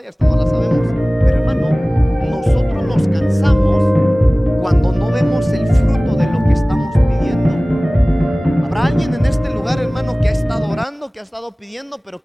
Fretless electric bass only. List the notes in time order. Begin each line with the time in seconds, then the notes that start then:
0.21 A#1
0.46 A#1
0.59 A#2
0.72 A#1
0.96 A#1
1.34 A#1
1.59 D#2
1.84 A#1
2.21 D#2
2.46 A#2
2.71 G2
2.83 A#1
2.96 G2
3.21 G2
3.59 G2
3.96 G2
4.21 A#1
4.33 A#1
4.71 A#1
4.95 A#1
5.08 A#2
5.20 A#1
5.46 A1
5.83 A1
6.08 D2
6.33 A1
6.70 D2
6.95 A#2
7.20 F2
7.32 A#1
7.45 F2
7.69 F2
8.08 F2
8.46 F2
8.71 A#1
8.83 A#1
9.20 A#1
9.45 A#1
9.58 A#2
9.70 A#1
9.95 A#1
10.32 A#1
10.58 D#2